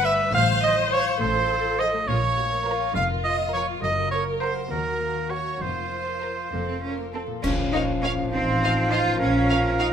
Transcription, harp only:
0.00 0.36 G2 medium
0.00 0.36 D3 medium
0.00 0.36 G3 medium
0.00 0.35 D4 medium
0.00 0.36 B4 medium
0.05 0.36 D5 medium
0.34 2.10 A2 medium
0.50 1.92 A3 medium
0.63 1.78 F3 medium
0.78 1.49 C5 medium
0.92 1.20 F5 medium
1.07 2.10 C6 medium
1.36 1.64 F4 medium
1.50 2.10 C5 medium
1.65 3.23 F4 medium
1.79 2.21 F3 medium
1.93 2.10 A3 medium
2.08 3.85 A#2 medium
2.22 3.52 F3 medium
2.36 3.36 A#3 medium
2.51 3.09 A#4 medium
2.66 2.94 F5 medium
2.81 4.55 A#5 medium
3.10 4.24 A#4 medium
3.24 3.85 F4 medium
3.38 3.66 A#3 medium
3.53 3.85 F3 medium
3.67 4.10 A#3 soft
3.81 4.73 F#2 medium
3.97 4.73 C#3 soft
4.11 4.98 A#3 medium
4.25 5.14 A#4 soft
4.41 5.29 F#5 medium
4.56 5.44 A#5 medium
4.71 5.64 D#3 medium
4.85 5.63 D#4 soft
5.00 5.75 A#3 soft
5.15 6.06 A#4 soft
5.30 5.64 F#5 soft
5.45 6.22 A#5 soft
5.61 6.52 F3 medium
5.76 6.55 A#3 soft
5.92 6.82 F4 soft
6.07 6.56 A#4 soft
6.23 6.56 A#5 soft
6.38 9.93 F5 soft
6.53 9.93 F3 soft
6.68 7.46 A3 soft
6.83 7.34 F4 soft
6.99 7.46 A4 soft
7.14 7.46 C6 soft
7.26 8.26 A#2 medium
7.26 7.46 A5 soft
7.31 8.29 A#3 medium
7.35 8.23 F4 medium
7.40 8.33 A#4 medium
8.15 9.13 A2 medium
8.20 9.16 D#4 medium
8.24 9.09 F4 medium
8.28 9.20 C5 medium
9.02 9.93 A#2 medium
9.06 9.93 C#4 medium
9.11 9.93 F4 medium
9.15 9.93 A#4 medium

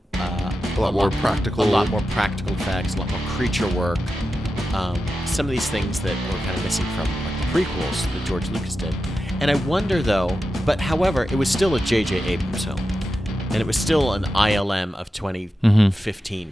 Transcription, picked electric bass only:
0.14 0.26 B0 medium
0.27 0.38 B0 medium
0.39 0.50 B0 medium
0.51 0.62 B0 medium
0.63 0.75 E1 medium
0.75 0.99 B0 medium
1.00 1.12 B0 medium
1.13 1.36 D1 medium
1.37 1.60 B0 medium
1.62 1.85 B0 medium
1.87 1.98 B0 medium
1.99 2.11 B0 medium
2.12 2.23 B1 medium
2.24 2.47 B0 medium
2.48 2.60 B0 medium
2.61 2.72 B0 medium
2.72 2.84 B0 medium
2.84 2.96 B0 medium
2.97 3.09 B0 medium
3.09 3.44 D1 medium
3.47 3.59 B0 medium
3.61 3.70 C#1 medium
3.71 3.95 B0 medium
3.95 4.08 B0 medium
4.08 4.20 D1 medium
4.21 4.33 D1 medium
4.33 4.45 D1 medium
4.46 4.58 D1 medium
4.59 4.70 G1 medium
4.70 4.94 D1 medium
4.95 5.07 D1 medium
5.07 5.31 E1 medium
5.32 5.56 D1 medium
5.58 5.81 D1 medium
5.82 5.94 D1 medium
5.94 6.06 D1 medium
6.07 6.31 B1 medium
6.31 6.43 D1 medium
6.44 6.56 B0 loud
6.57 6.80 A1 medium
6.81 7.05 A1 medium
7.05 7.41 D1 medium
7.42 7.55 E1 medium
7.57 7.80 D1 medium
7.81 7.93 B1 medium
7.94 8.03 A1 medium
8.04 8.27 B0 medium
8.29 8.52 B0 medium
8.56 8.78 B0 medium
8.79 9.02 B0 medium
9.04 9.27 B0 medium
9.29 9.52 B0 medium
9.54 9.77 A1 medium
9.79 10.02 A1 medium
10.04 10.27 B0 medium
10.29 10.51 B0 medium
10.53 10.76 B0 medium
10.79 11.02 E1 medium
11.04 11.26 B0 medium
11.29 11.51 F#1 medium
11.54 11.76 E1 medium
11.78 12.03 C#1 medium
12.03 12.26 B0 medium
12.28 12.50 B0 medium
12.54 12.76 B0 medium
12.77 13.00 B0 medium
13.02 13.24 B0 medium
13.26 13.49 B0 medium
13.52 13.74 A1 medium
13.75 13.98 A1 medium
14.01 14.23 B0 medium
14.26 14.49 B0 medium
14.52 14.60 B0 medium

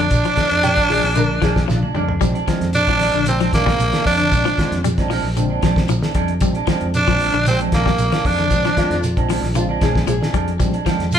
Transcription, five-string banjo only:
0.63 0.70 G4 medium
0.90 1.15 G#4 medium
1.17 1.24 A#4 loud
1.43 1.68 G#4 medium
1.68 1.75 F4 medium
1.96 2.58 D4 medium
8.78 9.55 F4 medium
9.56 9.63 F4 loud
9.83 10.07 G#4 medium
10.08 10.96 G#4 medium

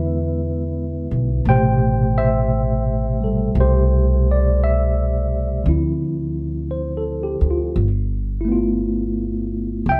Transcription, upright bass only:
0.00 1.06 E2 medium
1.11 1.43 B1 medium
1.45 3.52 A1 medium
3.55 5.62 C2 medium
5.66 7.38 D2 medium
7.41 7.74 D2 medium
7.76 9.82 G1 medium
9.86 10.00 C2 medium

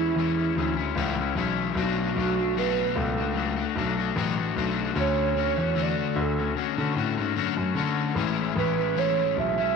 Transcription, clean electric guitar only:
0.00 0.16 G#3 soft
0.00 0.16 C#4 soft
0.00 0.15 E4 medium
0.16 0.38 E3 medium
0.16 0.39 G#3 medium
0.16 0.38 C#4 medium
0.16 0.36 E4 medium
0.38 0.56 G#3 soft
0.38 0.57 C#4 soft
0.38 0.56 E4 medium
0.55 0.77 E3 medium
0.55 0.78 G#3 medium
0.55 0.78 C#4 medium
0.55 0.75 E4 medium
0.77 0.95 G#3 soft
0.77 0.96 C#4 medium
0.77 0.95 E4 medium
0.95 1.17 A2 medium
0.95 1.18 E3 medium
0.95 1.18 G#3 medium
0.95 1.18 C#4 medium
0.95 1.16 E4 loud
1.17 1.35 G#3 soft
1.17 1.36 C#4 soft
1.17 1.36 E4 medium
1.35 1.75 E3 medium
1.35 1.76 G#3 medium
1.35 1.77 C#4 medium
1.35 1.77 E4 medium
1.76 2.16 B2 medium
1.76 2.15 F#3 medium
1.76 2.16 A3 medium
1.76 2.17 D4 medium
1.76 2.17 F#4 medium
2.16 2.38 F#3 medium
2.16 2.39 A3 medium
2.16 2.38 D4 medium
2.16 2.36 F#4 medium
2.37 2.56 A3 soft
2.37 2.56 D4 medium
2.37 2.55 F#4 medium
2.56 3.18 B2 medium
2.56 3.18 F#3 medium
2.56 3.18 A3 medium
2.56 3.17 D4 medium
2.56 3.16 F#4 medium
3.17 3.34 A3 soft
3.17 3.35 D4 medium
3.17 3.35 F#4 medium
3.34 3.57 F#3 medium
3.34 3.58 A3 medium
3.34 3.57 D4 medium
3.34 3.55 F#4 medium
3.56 3.75 A3 medium
3.56 3.76 D4 medium
3.56 3.75 F#4 medium
3.75 3.98 F#3 medium
3.75 3.98 A3 medium
3.75 3.97 D4 medium
3.75 3.96 F#4 medium
3.97 4.16 A3 medium
3.97 4.16 D4 medium
3.97 4.15 F#4 medium
4.16 4.38 B2 medium
4.16 4.38 F#3 medium
4.16 4.39 A3 medium
4.16 4.38 D4 medium
4.16 4.36 F#4 loud
4.37 4.56 D4 soft
4.37 4.55 F#4 medium
4.41 4.55 A3 soft
4.55 4.94 F#3 medium
4.55 4.94 A3 medium
4.55 4.96 D4 medium
4.55 4.96 F#4 medium
4.94 5.34 D3 medium
4.94 5.35 A3 medium
4.94 5.36 C#4 medium
4.94 5.36 F#4 medium
5.35 5.58 D3 medium
5.35 5.58 A3 medium
5.35 5.58 C#4 medium
5.35 5.55 F#4 medium
5.57 5.75 A3 soft
5.57 5.76 C#4 soft
5.57 5.75 F#4 medium
5.75 6.38 D3 medium
5.75 6.38 A3 medium
5.75 6.35 F#4 medium
6.36 6.55 A3 soft
6.36 6.56 C#4 soft
6.36 6.55 F#4 soft
6.54 6.77 D3 medium
6.54 6.78 A3 medium
6.54 6.78 C#4 medium
6.54 6.76 F#4 medium
6.77 6.95 A3 medium
6.77 6.95 C#4 medium
6.77 6.96 F#4 medium
6.94 7.17 D3 medium
6.94 7.18 A3 medium
6.94 7.18 C#4 medium
6.94 7.16 F#4 medium
7.17 7.34 A3 medium
7.17 7.35 C#4 medium
7.17 7.36 F#4 medium
7.35 7.58 D3 medium
7.35 7.58 A3 medium
7.35 7.58 C#4 medium
7.35 7.56 F#4 medium
7.57 7.75 A3 soft
7.57 7.75 C#4 soft
7.57 7.76 F#4 soft
7.74 8.15 D3 medium
7.74 8.16 A3 medium
7.74 8.16 C#4 medium
7.74 8.17 F#4 medium
8.16 8.56 A2 medium
8.16 8.54 E3 medium
8.16 8.56 G#3 medium
8.16 8.56 C#4 medium
8.16 8.57 E4 medium
8.55 8.78 E3 medium
8.55 8.79 G#3 medium
8.55 8.77 C#4 medium
8.55 8.76 E4 medium
8.77 8.95 G#3 soft
8.77 8.96 C#4 soft
8.77 8.96 E4 medium
8.95 9.58 A2 medium
8.95 9.58 E3 medium
8.95 9.59 G#3 medium
8.95 9.59 C#4 medium
8.95 9.57 E4 medium
9.58 9.76 G#3 soft
9.58 9.76 C#4 soft
9.58 9.76 E4 medium

